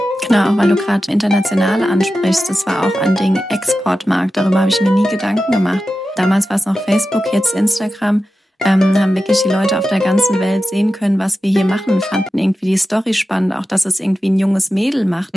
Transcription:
0.00 0.11 B4 medium
0.11 0.29 C5 loud
0.30 0.41 A#4 medium
0.45 0.62 G4 medium
0.63 0.77 F4 medium
0.77 0.89 G4 medium
1.31 1.43 G5 medium
1.45 1.55 F5 medium
1.57 1.66 C#5 medium
1.68 1.77 A4 medium
1.79 1.98 F4 medium
2.00 2.11 G4 loud
2.15 2.24 F4 medium
2.27 2.37 E4 medium
2.37 2.49 F4 medium
2.49 2.69 G4 medium
2.69 2.80 A4 medium
2.83 2.92 A#4 medium
2.95 3.03 C#5 medium
3.06 3.15 F5 medium
3.16 3.35 G#5 medium
3.35 3.47 F#5 loud
3.51 3.70 F5 medium
3.69 3.76 C5 medium
4.37 4.49 D#5 medium
4.52 4.71 C#5 medium
4.72 4.84 A#4 medium
4.86 5.05 B4 medium
5.05 5.19 D#5 loud
5.19 5.37 F#5 loud
5.37 5.50 E5 medium
5.52 5.73 F5 loud
5.73 5.85 G#4 medium
5.87 6.08 C5 medium
6.08 6.20 D#5 medium
6.23 6.73 F5 medium
6.76 6.88 D#5 medium
6.92 7.11 D5 loud
7.12 7.23 E5 medium
7.26 7.45 C5 medium
7.45 7.91 A#4 medium
8.61 8.81 F5 medium
8.81 8.93 D5 medium
8.95 9.15 D#5 loud
9.16 9.27 G4 medium
9.29 9.49 C5 medium
9.50 9.62 D#5 loud
9.64 9.83 C#5 loud
9.84 9.96 D#5 loud
10.00 10.17 C5 medium
10.18 10.30 B4 medium
10.33 10.93 A#4 medium
11.56 11.67 G4 medium
11.69 11.88 G#4 medium
11.89 12.02 C5 medium
12.02 12.12 D#5 medium
12.14 12.24 G5 loud

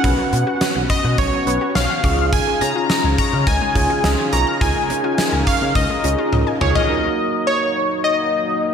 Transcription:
0.00 6.86 C#4 medium
0.00 0.86 F#5 loud
0.00 downlifter medium
0.04 0.16 B1 loud
0.04 0.11 C#3 medium
0.04 2.02 B3 medium
0.04 0.80 C#4 medium
0.04 0.80 F#4 medium
0.04 2.02 F#4 medium
0.04 0.80 B4 medium
0.04 kick loud
0.04 closed hi-hat medium
0.18 0.26 F#3 medium
0.33 0.45 B2 loud
0.33 0.40 B3 medium
0.33 closed hi-hat medium
0.47 0.54 F#4 medium
0.61 0.68 C#5 medium
0.61 snare loud
0.61 closed hi-hat medium
0.75 0.87 B1 loud
0.75 0.83 F#5 medium
0.90 1.16 D#5 medium
0.90 0.97 B5 medium
0.90 kick medium
0.90 closed hi-hat medium
1.04 1.16 B2 loud
1.04 1.11 F#6 medium
1.18 1.30 B1 loud
1.18 1.26 C#3 medium
1.18 1.77 C#5 loud
1.18 kick loud
1.18 closed hi-hat medium
1.33 1.40 F#3 medium
1.47 1.59 B1 medium
1.47 1.54 B3 medium
1.47 1.85 C#4 medium
1.47 1.85 F#4 medium
1.47 1.85 B4 medium
1.47 closed hi-hat medium
1.61 1.68 F#4 medium
1.75 1.87 B1 loud
1.75 1.83 C#5 medium
1.75 2.29 F5 loud
1.75 snare loud
1.75 closed hi-hat medium
1.90 1.97 F#5 medium
2.04 2.40 C#2 loud
2.04 6.86 C#3 medium
2.04 2.96 C#4 medium
2.04 6.86 D#4 medium
2.04 6.86 F4 medium
2.04 2.95 F4 medium
2.04 4.30 G#4 medium
2.04 2.95 G#4 medium
2.04 2.11 C#6 medium
2.04 kick medium
2.04 closed hi-hat medium
2.18 2.26 F6 medium
2.33 2.40 D#3 medium
2.33 2.62 G#5 loud
2.33 kick loud
2.33 closed hi-hat medium
2.47 2.54 G#3 medium
2.61 2.73 C#3 loud
2.61 2.68 C#4 medium
2.61 3.17 A#5 loud
2.61 closed hi-hat medium
2.76 2.83 F4 medium
2.89 2.97 D#5 medium
2.89 snare loud
2.89 closed hi-hat medium
3.04 3.16 C#2 loud
3.04 3.11 G#5 medium
3.18 3.48 A#5 loud
3.18 3.26 C#6 medium
3.18 kick medium
3.18 closed hi-hat medium
3.33 3.45 C#3 loud
3.33 3.40 F6 medium
3.47 3.59 C#2 loud
3.47 3.54 D#3 medium
3.47 4.35 G#5 loud
3.47 kick loud
3.47 closed hi-hat medium
3.61 3.68 G#3 medium
3.75 3.87 C#2 loud
3.75 3.83 C#4 medium
3.75 4.13 C#4 medium
3.75 4.13 F4 medium
3.75 4.13 G#4 medium
3.75 kick medium
3.75 closed hi-hat medium
3.90 3.97 F4 medium
4.04 4.16 C#2 loud
4.04 4.11 D#5 loud
4.04 snare loud
4.04 closed hi-hat medium
4.18 4.25 G#5 medium
4.33 4.45 B1 medium
4.33 4.52 C#4 medium
4.33 4.52 F4 medium
4.33 6.87 A#4 medium
4.33 4.52 A#4 medium
4.33 4.62 A#5 loud
4.33 4.40 C#6 medium
4.33 closed hi-hat medium
4.47 4.54 F6 medium
4.61 4.73 C#2 loud
4.61 4.68 D#3 loud
4.61 5.37 C#4 medium
4.61 5.37 F4 medium
4.61 5.37 G#4 medium
4.61 5.50 G#5 loud
4.61 kick loud
4.61 closed hi-hat medium
4.75 4.83 G#3 medium
4.90 5.02 C#3 loud
4.90 4.97 C#4 medium
4.90 closed hi-hat medium
5.04 5.11 F4 medium
5.18 5.25 D#5 medium
5.18 snare loud
5.18 closed hi-hat medium
5.33 5.45 C#2 loud
5.33 5.40 G#5 medium
5.47 5.76 F5 loud
5.47 5.54 C#6 medium
5.47 kick medium
5.47 closed hi-hat medium
5.61 5.73 C#3 loud
5.61 5.68 F6 medium
5.75 5.87 C#2 loud
5.75 5.83 D#3 medium
5.75 6.57 D#5 medium
5.75 kick loud
5.75 closed hi-hat medium
5.90 5.97 G#3 medium
6.04 6.16 C#2 loud
6.04 6.11 C#4 medium
6.04 6.42 C#4 medium
6.04 6.42 F4 medium
6.04 6.42 G#4 medium
6.04 closed hi-hat medium
6.18 6.25 F4 medium
6.33 6.45 C#2 loud
6.33 6.40 D#5 medium
6.33 high tom medium
6.47 6.54 G#5 medium
6.61 6.73 C#2 medium
6.61 6.80 C#4 medium
6.61 6.80 F4 medium
6.61 6.80 G#4 medium
6.61 6.75 C#5 medium
6.61 6.68 C#6 medium
6.61 mid tom medium
6.75 7.49 D#5 loud
6.75 6.83 F6 medium
6.75 floor tom medium
6.90 8.74 F#3 medium
6.90 8.74 A#3 medium
6.90 8.74 D#4 medium
6.90 7.65 D#4 medium
6.90 7.65 F#4 medium
6.90 7.65 A#4 medium
7.47 8.00 C#5 loud
8.04 8.74 D#5 loud

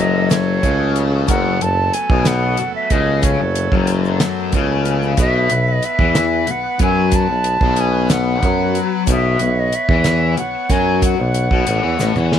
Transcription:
0.00 0.59 F#1 medium
0.00 0.62 F#2 medium
0.00 5.14 F#3 medium
0.00 5.13 A3 medium
0.00 1.24 C#4 medium
0.00 5.14 A4 medium
0.00 0.31 D#5 medium
0.29 1.03 C#5 medium
0.29 snare loud
0.29 closed hi-hat medium
0.29 shaker medium
0.62 1.24 C#2 medium
0.62 1.27 C#3 medium
0.62 kick medium
0.62 closed hi-hat medium
0.96 closed hi-hat medium
0.96 shaker soft
1.27 1.59 F#1 medium
1.27 1.59 F#2 loud
1.27 12.38 B3 medium
1.27 1.64 F#5 medium
1.27 kick medium
1.27 closed hi-hat medium
1.27 shaker medium
1.60 1.92 F#1 medium
1.60 1.87 F#2 medium
1.60 1.95 A5 loud
1.60 closed hi-hat medium
1.94 2.29 G#5 medium
1.94 closed hi-hat medium
2.10 2.55 B1 medium
2.10 2.57 B2 loud
2.10 kick loud
2.25 2.75 F#5 loud
2.25 snare loud
2.25 closed hi-hat medium
2.25 shaker medium
2.57 2.75 F#1 soft
2.57 muted distorted electric guitar stroke medium
2.57 closed hi-hat medium
2.75 2.93 E5 medium
2.90 3.36 C#2 loud
2.90 3.39 C#3 medium
2.90 3.23 D#5 medium
2.90 kick medium
2.90 closed hi-hat medium
2.90 shaker soft
3.23 3.92 C#5 medium
3.23 kick loud
3.23 closed hi-hat medium
3.23 shaker medium
3.39 3.70 F#1 medium
3.39 3.65 F#2 medium
3.55 closed hi-hat medium
3.72 4.23 F#1 medium
3.72 4.52 F#2 loud
3.72 kick loud
3.87 closed hi-hat medium
4.05 shaker soft
4.20 snare loud
4.20 closed hi-hat medium
4.20 shaker medium
4.52 5.14 C#2 medium
4.52 5.17 C#3 medium
4.52 kick medium
4.52 closed hi-hat medium
4.52 shaker soft
4.85 closed hi-hat medium
4.85 shaker soft
5.02 shaker soft
5.17 5.48 B1 medium
5.17 5.49 B2 medium
5.17 9.04 B4 medium
5.17 5.70 E5 medium
5.17 12.38 F#5 medium
5.17 kick loud
5.17 closed hi-hat medium
5.17 shaker medium
5.50 5.81 B1 medium
5.50 5.77 B2 medium
5.50 closed hi-hat medium
5.68 5.86 D#5 medium
5.83 6.52 E5 medium
5.83 closed hi-hat medium
5.99 6.45 E2 medium
5.99 6.47 E3 medium
5.99 kick loud
6.15 snare loud
6.15 closed hi-hat medium
6.15 shaker medium
6.47 6.66 B1 soft
6.47 6.82 F#5 medium
6.47 muted distorted electric guitar stroke medium
6.47 closed hi-hat medium
6.79 7.25 F#2 medium
6.79 7.28 F#3 medium
6.79 7.17 G#5 loud
6.79 kick loud
6.79 closed hi-hat medium
6.79 shaker soft
7.12 7.82 A5 loud
7.12 kick loud
7.12 closed hi-hat medium
7.12 shaker medium
7.29 7.60 B1 medium
7.29 7.55 B2 medium
7.44 closed hi-hat medium
7.61 8.38 B1 medium
7.61 8.43 B2 loud
7.61 kick loud
7.76 closed hi-hat medium
7.80 8.11 G#5 medium
8.10 8.80 F#5 medium
8.10 snare loud
8.10 closed hi-hat medium
8.10 shaker medium
8.43 8.78 F#2 medium
8.43 9.07 F#3 medium
8.43 kick loud
8.43 closed hi-hat medium
8.75 closed hi-hat medium
8.75 shaker soft
9.07 9.38 B1 medium
9.07 9.39 B2 loud
9.07 12.38 C#5 medium
9.07 kick medium
9.07 closed hi-hat medium
9.07 shaker loud
9.12 9.61 E5 medium
9.39 9.71 B1 medium
9.39 9.66 B2 medium
9.39 closed hi-hat medium
9.59 9.77 D#5 medium
9.72 10.38 E5 medium
9.72 closed hi-hat medium
9.89 10.34 E2 medium
9.89 10.37 E3 loud
9.89 kick loud
10.04 snare loud
10.04 closed hi-hat medium
10.04 shaker medium
10.37 10.55 B1 soft
10.37 10.73 F#5 medium
10.37 muted distorted electric guitar stroke medium
10.37 closed hi-hat medium
10.69 11.15 F#2 medium
10.69 11.18 F#3 medium
10.69 11.03 G#5 loud
10.69 kick medium
10.69 closed hi-hat medium
10.69 shaker soft
11.02 12.38 F#5 medium
11.02 kick loud
11.02 closed hi-hat medium
11.02 shaker medium
11.19 11.49 B1 medium
11.19 11.45 B2 medium
11.34 closed hi-hat medium
11.34 shaker soft
11.51 11.67 B1 medium
11.51 11.66 B2 loud
11.51 kick loud
11.67 11.83 A1 medium
11.67 11.82 A2 medium
11.67 closed hi-hat medium
11.82 11.99 E2 medium
11.82 11.99 E3 loud
11.99 12.14 A1 medium
11.99 12.15 A2 loud
11.99 snare medium
11.99 shaker medium
12.15 12.38 E2 loud
12.15 12.38 E3 medium
12.15 high tom medium
12.15 shaker soft
12.32 snare medium

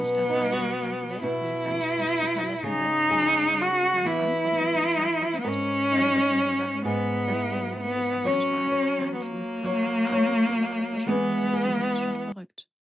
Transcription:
0.00 1.17 B2 medium
0.00 2.63 F#3 medium
0.00 1.24 B3 medium
0.00 1.17 B4 medium
0.29 0.52 D#4 soft
0.52 1.23 F#4 soft
1.23 2.58 B2 medium
1.23 1.69 B3 soft
1.23 2.60 E4 medium
1.70 2.63 B3 soft
2.63 4.04 C#3 medium
2.63 3.63 D#4 medium
2.63 3.10 G#4 medium
3.11 5.44 G#4 soft
3.61 4.08 F#4 medium
4.04 5.39 E3 medium
4.04 4.51 B3 soft
4.04 5.39 E4 medium
4.52 8.26 B3 soft
5.40 5.49 B3 medium
5.44 6.83 G#2 medium
5.44 6.86 C#4 medium
5.44 6.79 A#4 medium
5.92 6.85 D#4 soft
6.84 8.25 G#2 medium
6.84 7.75 B3 medium
6.84 8.25 G#4 soft
7.31 8.19 E4 soft
7.80 8.29 B3 medium
8.24 9.63 F#3 medium
8.24 9.13 C#4 medium
8.24 8.70 C#5 medium
8.71 9.59 C#5 soft
9.14 9.23 B3 soft
9.22 11.09 A#3 medium
9.64 11.05 F#3 soft
9.64 10.12 C#5 soft
10.13 11.00 C#5 soft
11.06 12.32 E3 medium
11.06 12.32 G#3 soft
11.06 12.32 B3 soft
11.06 12.32 B3 medium
11.06 11.52 G#4 medium
11.06 12.32 B4 medium
11.53 12.32 G#4 soft

